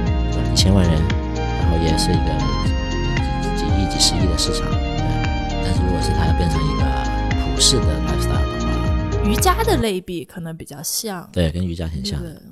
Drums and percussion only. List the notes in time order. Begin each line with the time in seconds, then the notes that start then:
0.07 kick, shaker
0.19 shaker
0.32 shaker
0.45 shaker
0.58 kick, shaker
0.71 shaker
0.84 mid tom, shaker
0.97 shaker
1.10 finger snap, kick, shaker
1.23 shaker
1.36 shaker
1.49 shaker
1.61 kick, shaker
1.74 shaker
1.87 shaker
2.00 shaker
2.14 kick, shaker
2.27 shaker
2.39 shaker
2.52 shaker
2.65 kick, shaker
2.78 shaker
2.91 shaker
3.04 shaker
3.17 finger snap, kick, shaker
3.30 shaker
3.43 shaker
3.56 shaker
3.69 kick, shaker
3.82 shaker
3.94 shaker
4.07 shaker
4.20 kick, shaker
4.33 shaker
4.46 shaker
4.59 shaker
4.72 kick, shaker
4.85 shaker
4.98 mid tom, shaker
5.11 shaker
5.24 finger snap, kick, shaker
5.37 shaker
5.50 shaker
5.63 shaker
5.76 kick, shaker
5.89 shaker
6.01 shaker
6.14 shaker
6.27 kick, shaker
6.40 shaker
6.53 shaker
6.66 shaker
6.79 kick, shaker
6.92 shaker
7.05 shaker
7.18 shaker
7.31 finger snap, kick, shaker
7.44 shaker
7.57 shaker
7.69 shaker
7.82 kick, shaker
7.96 shaker
8.08 shaker
8.21 shaker
8.34 kick, shaker
8.47 shaker
8.60 shaker
8.73 shaker
8.86 kick, shaker
8.99 mid tom, shaker
9.12 mid tom, shaker
9.25 shaker
9.38 finger snap, kick, shaker
9.51 shaker
9.64 shaker
9.77 shaker